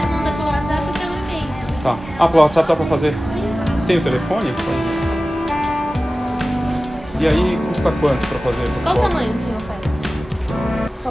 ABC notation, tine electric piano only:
X:1
M:4/4
L:1/8
Q:"Swing 16ths" 1/4=66
K:Amix
V:1 name="Tine electric piano"
[F,A,B,D]6 [F,,^A,,G,=A,CE]2 | [E,G,B,CD]6 [E,G,B,C]2 | [E,F,A,B,]6- [E,F,A,B,] [C,D,E,A,c] |]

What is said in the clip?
me manda pelo WhatsApp ou pelo e-mail. Tá. Ah, pelo WhatsApp dá pra fazer? Sim. Você tem o telefone? Tem. E aí custa quanto pra fazer por Qual foto? tamanho o senhor faz? Ah,